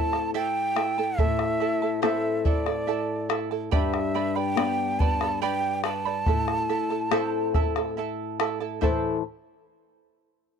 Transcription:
Already playing: nylon-string guitar A2 C4 E4 A4, charango E4 A4 E5 A5, quena A5
0.13 charango E4 A4 A5, bombo rim
0.34 charango E4 A4 C5 E5 A5, quena G5
0.76 charango E4 A4 E5 A5, bombo rim
0.98 charango E4 A4 A5
1.18 nylon-string guitar A2, charango E4 A4 E5 A5, quena E5, bombo low
1.39 bombo rim
1.60 charango E4 A4 E5 A5, bombo rim
1.82 charango E4 A4 A5
2.02 nylon-string guitar C4 E4 A4, charango E4 A4 C5 E5 A5, quena E5, bombo rim
2.45 charango E4 A4 E5 A5, quena D5, bombo low
2.66 charango E4 A4 A5, bombo rim
2.87 charango E4 A4 E5 A5
3.29 charango E4 A4 E5 A5, bombo rim
3.51 charango E4 A4 A5
3.71 nylon-string guitar G2, charango G4 B4 D5 G5 B5, quena E5, bombo low
3.94 bombo rim
4.14 charango B4 D5 G5 B5, bombo rim
4.36 charango B4 D5 B5, quena G5
4.56 nylon-string guitar B3 D4 G4, charango B4 D5 G5 B5, bombo rim
4.99 charango B4 D5 G5 B5, quena A5, bombo low
5.21 charango B4 D5 B5, bombo rim
5.42 charango G4 B4 D5 G5 B5, quena G5
5.84 charango B4 D5 G5 B5, quena A5, bombo rim
6.05 charango B4 D5 B5
6.26 nylon-string guitar A2, charango E4 A4 E5 A5, bombo rim, bombo low
6.48 bombo rim
6.69 charango E4 A4 E5 A5, bombo rim
6.90 charango E4 A4 A5
7.11 nylon-string guitar C4 E4 A4, charango E4 A4 C5 E5 A5, bombo rim
7.54 charango E4 A4 E5 A5, bombo rim, bombo low
7.76 charango E4 A4 A5, bombo rim
7.97 charango E4 A4 E5 A5
8.40 charango E4 A4 E5 A5, bombo rim
8.60 charango E4 A4 A5
8.81 nylon-string guitar A2 E3 A3 E4 C5 A5, charango E4 A4 C5 E5 A5, bombo low

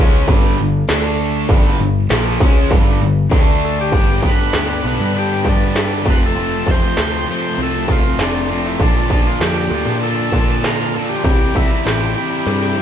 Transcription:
Already playing: picked electric bass C#2
0.00 overdriven electric guitar C#3 G#3 C#4
0.28 picked electric bass G1, overdriven electric guitar G2 D3 G3, kick, closed hi-hat
0.57 picked electric bass G1, overdriven electric guitar G2 D3
0.88 picked electric bass D2, overdriven electric guitar D3 A3 D4, snare, closed hi-hat
1.48 picked electric bass G1, overdriven electric guitar G2 D3 G3, kick, closed hi-hat
1.78 picked electric bass G1, overdriven electric guitar G2 D3
2.09 picked electric bass A#1, overdriven electric guitar A#2 F3 A#3, snare, closed hi-hat
2.40 picked electric bass C#2, overdriven electric guitar C#3 G#3 C#4, kick
2.70 picked electric bass G1, overdriven electric guitar G2 D3 G3, kick, closed hi-hat
3.01 picked electric bass G1, overdriven electric guitar G2 D3
3.29 picked electric bass D2, overdriven electric guitar D3 A3 D4, kick, closed hi-hat
3.65 tonewheel organ A4
3.81 tonewheel organ G4
3.92 picked electric bass G1, overdriven electric guitar G2 D3 G3 B3 D4 G4, kick, closed hi-hat, crash
4.21 overdriven electric guitar G2 D3 G3 B3 D4 G4, kick
4.27 tonewheel organ B4
4.52 picked electric bass D2, overdriven electric guitar G2 D3 G3 B3 D4 G4, snare, closed hi-hat
4.82 picked electric bass B1, overdriven electric guitar G2 D3 G3 B3 D4 G4
4.87 tonewheel organ B4
5.00 picked electric bass G2
5.13 overdriven electric guitar G2 D3 G3 B3 D4 G4, closed hi-hat
5.19 tonewheel organ G4
5.44 overdriven electric guitar G2 D3 G3 B3 D4 G4, picked electric bass G2, kick
5.49 tonewheel organ D4
5.73 overdriven electric guitar G2 D3 G3 B3 D4 G4, snare, closed hi-hat
6.03 picked electric bass F1, overdriven electric guitar F2 C3 F3 A3 C4 F4, kick
6.10 tonewheel organ B4
6.26 tonewheel organ A4
6.34 overdriven electric guitar F2 C3 F3 A3 C4 F4, closed hi-hat
6.66 picked electric bass F1, overdriven electric guitar F2 C3 F3 A3 C4 F4, kick
6.71 tonewheel organ C5
6.96 picked electric bass D2, overdriven electric guitar F2 C3 F3 A3 C4 F4, snare, closed hi-hat
7.28 overdriven electric guitar F2 C3 F3 A3 C4 F4, tonewheel organ C5
7.57 picked electric bass C2, overdriven electric guitar F2 C3 F3 A3 C4 F4, closed hi-hat
7.63 tonewheel organ A4
7.87 overdriven electric guitar F2 C3 F3 A3 C4 F4, kick
7.92 tonewheel organ F4
8.18 picked electric bass F1, overdriven electric guitar F2 C3 F3 A3 C4 F4, tonewheel organ D4, snare, closed hi-hat
8.49 overdriven electric guitar F2 C3 F3 A3 C4 F4
8.66 tonewheel organ E4
8.79 picked electric bass A#1, overdriven electric guitar A#2 D3 A#3 D4 F4, distorted electric guitar F3, tonewheel organ D4, kick, closed hi-hat
9.09 overdriven electric guitar A#2 D3 A#3 D4 F4, distorted electric guitar F3, kick
9.27 tonewheel organ F4
9.39 picked electric bass F2, overdriven electric guitar A#2 D3 A#3 D4 F4, distorted electric guitar F3, tonewheel organ G4, snare, closed hi-hat
9.70 picked electric bass D2, overdriven electric guitar A#2 D3 A#3 D4 F4, distorted electric guitar F3
9.85 picked electric bass A#2, snare
10.00 overdriven electric guitar A#2 D3 A#3 D4 F4, distorted electric guitar F3, tonewheel organ A4, closed hi-hat
10.31 overdriven electric guitar A#2 D3 A#3 D4 F4, picked electric bass A#2, distorted electric guitar F3, kick
10.62 overdriven electric guitar A#2 D3 A#3 D4 F4, distorted electric guitar F3, tonewheel organ A#4, snare, closed hi-hat
10.93 overdriven electric guitar A#2 D3 A#3 D4 F4, distorted electric guitar F3, tonewheel organ A4
11.09 tonewheel organ G4
11.24 picked electric bass C2, overdriven electric guitar C3 E3 G3 C4 E4, tonewheel organ G4, kick, closed hi-hat
11.55 picked electric bass C2, overdriven electric guitar C3 E3 G3 C4 E4, tonewheel organ E4, kick
11.84 picked electric bass A1, overdriven electric guitar C3 E3 G3 C4 E4, tonewheel organ G4, snare, closed hi-hat
12.14 overdriven electric guitar C3 E3 G3 C4 E4, tonewheel organ G4
12.46 picked electric bass G2, overdriven electric guitar C3 E3 G3 C4 E4, snare, closed hi-hat
12.62 snare
12.76 overdriven electric guitar C3 E3 G3 C4 E4

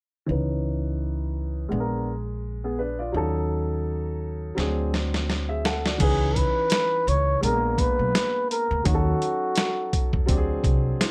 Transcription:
0.26 upright bass C#2, upright piano E3 C#4 D#4
0.31 upright piano B4
1.69 upright bass A#1, upright piano G#3 B3 D4
1.74 upright piano G#4
1.80 upright piano A#4
2.64 upright piano B3 G#4
2.79 upright piano D4 B4
2.99 upright piano F4 D5
3.12 upright bass D#2, upright piano F#3 C#4 D#4
3.17 upright piano A4
4.55 upright bass D2, upright piano F#3 C4 D4, snare
4.60 upright piano G#4
4.94 snare
5.14 snare
5.30 snare
5.49 upright piano G#4 E5
5.65 upright piano A4 F#5, snare
5.86 upright piano F#4 D5, snare
5.98 upright bass C#2, upright piano E3 C#4 D#4, muted trumpet G#4, kick, closed hi-hat, crash
6.03 upright piano B4
6.36 muted trumpet B4, kick, closed hi-hat
6.70 snare, closed hi-hat
7.07 upright bass C#2, muted trumpet C#5, closed hi-hat
7.41 upright bass A#1, upright piano G#3 B3 D4, muted trumpet A#4, closed hi-hat
7.45 upright piano G#4
7.52 upright piano A#3
7.78 muted trumpet B4, kick, closed hi-hat
7.99 upright bass B1
8.15 snare, closed hi-hat
8.51 muted trumpet A#4, closed hi-hat
8.71 upright bass D2
8.84 upright bass D#2, upright piano F#3 C#4 D#4, muted trumpet F#4, kick, closed hi-hat
8.88 upright piano F#4
8.94 upright piano A4
9.22 closed hi-hat
9.55 snare, closed hi-hat
9.93 kick, closed hi-hat
10.13 upright bass E2, kick
10.26 upright bass D2, upright piano F#3 C4 D4, kick, closed hi-hat
10.31 upright piano G4
10.37 upright piano G#4
10.64 upright bass C2, kick, closed hi-hat
11.00 upright piano E4 C5, snare, closed hi-hat

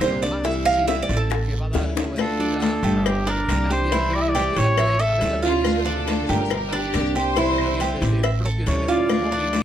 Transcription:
0.00 upright bass C2, steel-string acoustic guitar D3 G3 A#3 D4 G4, cuban tres C5, high bongo, low bongo, short guiro, claves
0.22 steel-string acoustic guitar A#3 D4 G4, cuban tres D5, high bongo, short guiro
0.44 steel-string acoustic guitar C3 E3 G3 C4 E4, cuban tres E5, high bongo, long guiro
0.65 cuban tres F5, claves
0.87 steel-string acoustic guitar C3 E3 G3 C4 E4, cuban tres E5, high bongo, short guiro
1.02 cuban tres D5
1.09 upright bass A1, steel-string acoustic guitar G3 C4 E4, high bongo, short guiro
1.17 cuban tres A4
1.30 muted steel-string acoustic guitar stroke, high bongo, long guiro, claves
1.54 high bongo
1.73 upright bass D2, steel-string acoustic guitar E3 G3 C#4 E4, high bongo, short guiro
1.95 steel-string acoustic guitar G3 C#4 E4, low bongo, short guiro
2.16 steel-string acoustic guitar D3 A3 D4 F4, cowbell, long guiro, claves
2.21 trumpet A4
2.40 cuban tres D4
2.60 steel-string acoustic guitar D3 A3 D4 F4, trumpet A4, cowbell, short guiro
2.83 upright bass G1, steel-string acoustic guitar A3 D4 F4, cuban tres G4, short guiro
3.05 trumpet G4, muted steel-string acoustic guitar stroke, cowbell, long guiro, claves
3.27 cuban tres D4, trumpet A#4, cowbell
3.48 upright bass C2, steel-string acoustic guitar D3 G3 A#3 D4 G4, cowbell, short guiro, claves
3.70 steel-string acoustic guitar A#3 D4 G4, cuban tres G4, trumpet C5, short guiro
3.92 steel-string acoustic guitar C3 E3 G3 C4 E4, cuban tres E4, cowbell, long guiro
4.13 trumpet D5, claves
4.21 trumpet E5
4.29 trumpet D5
4.35 steel-string acoustic guitar C3 E3 G3 C4 E4, cuban tres G4, cowbell, short guiro
4.56 upright bass A1, steel-string acoustic guitar G3 C4 E4, trumpet C#5, cowbell, short guiro
4.78 cuban tres E5, muted steel-string acoustic guitar stroke, cowbell, long guiro, claves
4.99 cuban tres A4, trumpet E5
5.21 upright bass D2, steel-string acoustic guitar E3 G3 C#4 E4, cowbell, short guiro
5.43 steel-string acoustic guitar G3 C#4 E4, cuban tres F4, violin section F4, short guiro
5.64 steel-string acoustic guitar D3 A3 D4 F4, cowbell, long guiro, claves
5.85 cuban tres D4, violin section A4
6.07 steel-string acoustic guitar D3 A3 D4 F4, cowbell, short guiro
6.29 upright bass G1, steel-string acoustic guitar A3 D4 F4, cuban tres G4, violin section A#4, short guiro
6.50 muted steel-string acoustic guitar stroke, cowbell, long guiro, claves
6.73 cuban tres D4, violin section G4, cowbell
6.93 upright bass C2, steel-string acoustic guitar D3 G3 A#3 D4 G4, cowbell, short guiro, claves
7.15 steel-string acoustic guitar A#3 D4 G4, cuban tres G4, violin section C5, short guiro
7.36 steel-string acoustic guitar C3 E3 G3 C4 E4, cuban tres E4, cowbell, long guiro
7.58 claves
7.80 steel-string acoustic guitar C3 E3 G3 C4 E4, cuban tres G4, cowbell, short guiro
8.01 upright bass A1, steel-string acoustic guitar G3 C4 E4, cowbell, short guiro
8.23 cuban tres E5, muted steel-string acoustic guitar stroke, cowbell, long guiro, claves
8.45 cuban tres A4
8.66 upright bass D2, steel-string acoustic guitar E3 G3 C#4 E4, trumpet C#5, cowbell, short guiro
8.88 steel-string acoustic guitar G3 C#4 E4, cuban tres F4, trumpet D5, short guiro
9.09 steel-string acoustic guitar D3 A3 D4 F4, cowbell, long guiro, claves
9.32 cuban tres D4
9.53 steel-string acoustic guitar D3 A3 D4 F4, cowbell, short guiro

